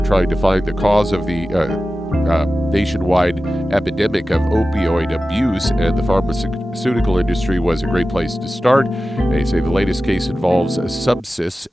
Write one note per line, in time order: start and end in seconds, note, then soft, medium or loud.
0.00 1.05 F1 loud
0.00 0.79 F3 medium
0.00 0.80 G#3 medium
0.00 0.81 D#4 medium
0.00 1.70 G4 loud
0.79 1.35 F3 medium
0.79 1.35 G#3 medium
0.79 1.36 D#4 medium
0.79 1.37 G#4 medium
1.03 2.09 G#1 medium
1.67 1.96 F3 medium
1.67 1.96 G#3 medium
1.67 1.97 D#4 medium
1.67 1.97 G4 medium
2.11 4.30 D2 loud
2.11 2.95 D3 loud
2.11 2.96 F3 medium
2.11 2.96 C4 loud
2.11 2.97 E4 loud
3.44 4.00 D3 medium
3.44 4.00 F3 medium
3.44 4.01 C4 medium
3.44 4.01 E4 medium
4.31 5.62 D2 medium
4.31 5.15 D3 medium
4.31 5.16 F3 medium
4.31 5.16 C4 medium
4.31 5.17 E4 medium
4.31 4.54 A5 medium
4.55 4.76 G5 medium
4.77 5.18 E5 medium
5.21 5.63 E5 medium
5.64 6.51 G1 loud
5.64 6.48 A#2 loud
5.64 6.48 G3 medium
5.64 6.49 A3 medium
5.64 6.49 F4 loud
6.97 8.27 G1 loud
6.97 7.53 A#2 medium
6.97 7.53 G3 medium
6.97 7.54 A3 medium
6.97 7.54 F4 medium
7.85 8.41 A#2 medium
7.85 8.42 G3 medium
7.85 8.42 A3 medium
7.85 8.42 F4 medium
8.73 9.02 A#2 medium
8.73 9.02 G3 medium
8.73 9.03 A3 medium
8.73 9.03 F4 medium
9.17 10.32 A1 loud
9.17 10.01 C3 loud
9.17 10.01 A3 medium
9.17 10.02 B3 loud
9.17 10.02 G4 loud
10.30 10.87 E3 loud
10.50 11.06 C3 medium
10.50 11.06 A3 medium
10.50 11.07 B3 medium
10.50 11.07 E4 medium
10.85 11.20 A1 loud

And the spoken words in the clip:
trying to find the cause of the uh, uh, nationwide epidemic of opioid abuse, and the pharmaceutical industry was a great place to start. They say the latest case involves a Subsys,